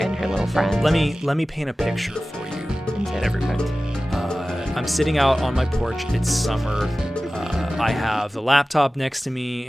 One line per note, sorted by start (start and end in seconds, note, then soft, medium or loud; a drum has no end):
0.00 0.33 D#2 medium
0.00 0.12 F#3 medium
0.00 0.12 F#4 medium
0.00 0.12 A#4 medium
0.00 0.33 A#4 medium
0.00 0.36 D#5 loud
0.00 muted steel-string acoustic guitar stroke medium
0.00 cowbell loud
0.00 high conga soft
0.00 low conga medium
0.00 long guiro medium
0.00 maracas medium
0.18 0.48 F#3 medium
0.18 0.36 A#3 medium
0.18 0.36 C#4 medium
0.18 0.36 F#4 medium
0.18 0.48 F#4 medium
0.18 0.48 A#4 medium
0.18 high conga soft
0.36 0.70 A#1 loud
0.36 0.54 D#3 medium
0.36 0.54 A#3 soft
0.36 0.54 C#4 soft
0.36 0.53 F#4 medium
0.36 0.42 A#4 medium
0.36 0.42 C#5 loud
0.36 cowbell medium
0.36 high conga medium
0.36 short guiro medium
0.36 maracas medium
0.54 0.69 D3 medium
0.54 0.72 A#3 medium
0.54 0.72 C#4 medium
0.54 0.69 D4 medium
0.54 0.72 F#4 medium
0.54 0.71 A#4 medium
0.54 0.69 D5 medium
0.54 0.71 D5 medium
0.54 cowbell medium
0.54 high conga medium
0.54 short guiro medium
0.54 maracas soft
0.72 0.86 A#1 loud
0.72 0.84 A#3 medium
0.72 0.84 D4 medium
0.72 0.84 F4 medium
0.72 0.84 G#4 loud
0.72 0.84 A#4 loud
0.72 0.84 A#4 medium
0.72 0.84 D5 medium
0.72 0.84 F5 medium
0.72 cowbell loud
0.72 high conga loud
0.72 long guiro loud
0.72 maracas loud
0.90 1.03 A#1 loud
0.90 1.02 A#3 medium
0.90 1.02 D4 medium
0.90 1.02 F4 loud
0.90 1.02 F4 medium
0.90 1.02 G#4 loud
0.90 1.01 A#4 loud
0.90 1.02 A#4 loud
0.90 1.02 D5 medium
0.90 1.02 F5 loud
0.90 cowbell loud
0.90 high conga loud
0.90 long guiro loud
0.90 maracas loud
1.79 1.93 A#1 loud
1.79 1.91 A#3 loud
1.79 1.91 D4 loud
1.79 1.91 F4 medium
1.79 1.91 G#4 loud
1.79 1.91 A#4 loud
1.79 1.92 A#4 medium
1.79 1.92 D5 medium
1.79 1.92 F5 medium
1.79 cowbell loud
1.79 high conga loud
1.79 long guiro loud
1.79 maracas medium
2.15 2.50 D#3 medium
2.15 2.51 A#3 medium
2.15 2.51 C#4 medium
2.15 2.52 F#4 medium
2.15 cowbell loud
2.15 high conga soft
2.15 long guiro medium
2.15 maracas medium
2.33 2.48 F#3 medium
2.33 2.48 F#4 medium
2.33 2.48 A#4 medium
2.33 cowbell medium
2.33 high conga soft
2.33 maracas medium
2.51 2.86 D#3 soft
2.51 2.66 D#3 medium
2.51 2.86 A#3 medium
2.51 2.87 C#4 medium
2.51 2.66 D#4 medium
2.51 2.87 F#4 medium
2.51 2.66 D#5 medium
2.51 cowbell medium
2.51 high conga medium
2.51 short guiro medium
2.51 maracas medium
2.69 3.19 D#2 loud
2.69 2.98 F#3 medium
2.69 2.99 F#4 medium
2.69 2.99 A#4 medium
2.69 cowbell medium
2.69 high conga soft
2.69 low conga medium
2.69 short guiro medium
2.69 maracas soft
2.87 muted steel-string acoustic guitar stroke medium
2.87 cowbell loud
2.87 high conga soft
2.87 low conga medium
2.87 long guiro medium
2.87 maracas medium
3.05 3.34 F#3 medium
3.05 3.22 A#3 medium
3.05 3.23 C#4 medium
3.05 3.22 F#4 medium
3.05 3.35 F#4 medium
3.05 3.35 A#4 medium
3.05 high conga soft
3.05 maracas medium
3.22 4.06 A#1 medium
3.22 3.40 D#3 medium
3.22 3.40 A#3 medium
3.22 3.40 C#4 medium
3.22 3.39 F#4 medium
3.22 cowbell medium
3.22 high conga medium
3.22 short guiro medium
3.22 maracas medium
3.41 3.55 D3 medium
3.41 3.59 A#3 medium
3.41 3.58 C#4 medium
3.41 3.56 D4 medium
3.41 3.58 F#4 medium
3.41 3.56 D5 medium
3.41 cowbell medium
3.41 high conga medium
3.41 short guiro medium
3.41 maracas soft
3.59 3.88 D3 medium
3.59 3.93 F3 medium
3.59 3.94 G#3 medium
3.59 3.88 D4 medium
3.59 3.95 D4 medium
3.59 3.95 F4 medium
3.59 3.88 D5 medium
3.59 cowbell loud
3.59 high conga soft
3.59 long guiro medium
3.59 maracas medium
3.77 high conga soft
3.94 4.09 F3 medium
3.94 4.29 F3 medium
3.94 4.29 G#3 soft
3.94 4.30 D4 medium
3.94 4.09 F4 medium
3.94 4.30 F4 medium
3.94 4.09 G#4 medium
3.94 cowbell medium
3.94 high conga loud
3.94 short guiro medium
3.94 maracas medium
4.12 4.62 F2 loud
4.12 4.42 D3 medium
4.12 4.42 D4 loud
4.12 4.42 D5 medium
4.12 high conga medium
4.12 short guiro medium
4.12 maracas soft
4.30 muted steel-string acoustic guitar stroke medium
4.30 cowbell loud
4.30 high conga soft
4.30 long guiro medium
4.30 maracas medium
4.48 4.63 F3 medium
4.48 4.65 G#3 medium
4.48 4.66 D4 medium
4.48 4.65 F4 medium
4.48 4.63 F4 medium
4.48 4.63 G#4 medium
4.48 high conga soft
4.48 maracas medium
4.65 5.49 D#2 medium
4.65 4.83 F3 medium
4.65 4.81 F3 medium
4.65 4.83 G#3 medium
4.65 4.83 D4 medium
4.65 4.81 F4 medium
4.65 4.82 F4 medium
4.65 4.81 G#4 medium
4.65 cowbell medium
4.65 high conga medium
4.65 short guiro medium
4.65 maracas medium
4.84 5.13 D#3 medium
4.84 5.02 G#3 medium
4.84 5.01 D4 medium
4.84 5.13 D#4 medium
4.84 5.01 F4 medium
4.84 5.13 D#5 medium
4.84 cowbell medium
4.84 high conga medium
4.84 short guiro medium
4.84 maracas soft
5.01 5.36 D#3 medium
5.01 5.37 A#3 medium
5.01 5.37 C#4 medium
5.01 5.38 F#4 medium
5.01 cowbell loud
5.01 high conga soft
5.01 long guiro medium
5.01 maracas medium
5.19 5.34 F#3 medium
5.19 5.35 F#4 medium
5.19 5.35 A#4 medium
5.19 cowbell medium
5.19 high conga soft
5.19 maracas medium
5.37 5.52 D#3 medium
5.37 5.72 D#3 medium
5.37 5.73 A#3 medium
5.37 5.73 C#4 medium
5.37 5.52 D#4 medium
5.37 5.73 F#4 medium
5.37 5.52 D#5 medium
5.37 cowbell medium
5.37 high conga loud
5.37 short guiro medium
5.37 maracas medium
5.55 6.05 D#2 loud
5.55 5.85 F#3 medium
5.55 5.85 F#4 medium
5.55 5.85 A#4 medium
5.55 cowbell medium
5.55 high conga soft
5.55 low conga medium
5.55 short guiro medium
5.55 maracas soft
5.73 muted steel-string acoustic guitar stroke medium
5.73 cowbell loud
5.73 high conga soft
5.73 low conga medium
5.73 long guiro medium
5.73 maracas medium
5.91 6.21 F#3 medium
5.91 6.09 A#3 medium
5.91 6.09 C#4 medium
5.91 6.08 F#4 medium
5.91 6.21 F#4 medium
5.91 6.21 A#4 medium
5.91 high conga soft
6.09 6.93 A#1 loud
6.09 6.27 D#3 medium
6.09 6.27 A#3 soft
6.09 6.27 C#4 medium
6.09 6.26 F#4 medium
6.09 cowbell medium
6.09 high conga medium
6.09 short guiro medium
6.09 maracas medium
6.27 6.42 D3 medium
6.27 6.45 A#3 medium
6.27 6.45 C#4 medium
6.27 6.42 D4 medium
6.27 6.44 F#4 medium
6.27 6.42 D5 medium
6.27 cowbell medium
6.27 high conga medium
6.27 short guiro medium
6.27 maracas soft
6.44 6.74 D3 medium
6.44 6.79 F3 medium
6.44 6.80 G#3 medium
6.44 6.74 D4 medium
6.44 6.80 D4 medium
6.44 6.81 F4 medium
6.44 6.75 D5 medium
6.44 cowbell loud
6.44 long guiro medium
6.44 maracas medium
6.63 high conga soft
6.80 7.15 F3 soft
6.80 6.95 F3 medium
6.80 7.16 G#3 medium
6.80 7.16 D4 medium
6.80 6.96 F4 medium
6.80 7.16 F4 medium
6.80 6.96 G#4 medium
6.80 cowbell medium
6.80 high conga medium
6.80 short guiro medium
6.80 maracas medium
6.98 7.48 F2 medium
6.98 7.28 D3 medium
6.98 7.28 D4 medium
6.98 7.28 D5 medium
6.98 high conga medium
6.98 short guiro medium
6.98 maracas soft
7.16 muted steel-string acoustic guitar stroke medium
7.16 cowbell loud
7.16 high conga soft
7.16 long guiro medium
7.16 maracas medium
7.34 7.49 F3 medium
7.34 7.51 G#3 medium
7.34 7.52 D4 medium
7.34 7.51 F4 medium
7.34 7.49 F4 medium
7.34 7.49 G#4 medium
7.34 high conga soft
7.34 maracas medium
7.51 7.84 D#2 medium
7.51 7.69 F3 soft
7.51 7.67 F3 medium
7.51 7.70 G#3 medium
7.51 7.70 D4 medium
7.51 7.67 F4 medium
7.51 7.68 F4 medium
7.51 7.67 G#4 medium
7.51 cowbell medium
7.51 high conga medium
7.51 short guiro medium
7.51 maracas medium
7.70 7.85 D#3 medium
7.70 7.88 G#3 soft
7.70 7.88 D4 medium
7.70 7.85 D#4 medium
7.70 7.87 F4 medium
7.70 7.85 D#5 medium
7.70 cowbell medium
7.70 high conga loud
7.70 short guiro medium
7.70 maracas soft
7.87 8.05 D#2 medium
7.87 8.02 D#3 medium
7.87 8.04 D#3 medium
7.87 8.04 A#3 medium
7.87 8.02 A#3 medium
7.87 8.05 C#4 medium
7.87 8.03 C#4 medium
7.87 8.05 D#4 medium
7.87 8.05 F#4 medium
7.87 8.03 F#4 medium
7.87 8.05 A#4 loud
7.87 low bongo loud
7.87 low conga loud
7.87 long guiro medium
7.87 maracas loud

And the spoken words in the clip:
and her little friend. Let me let me paint a picture for you, into everyone. Uh, I'm sitting out on my porch. It's summer. Uh, I have the laptop next to me,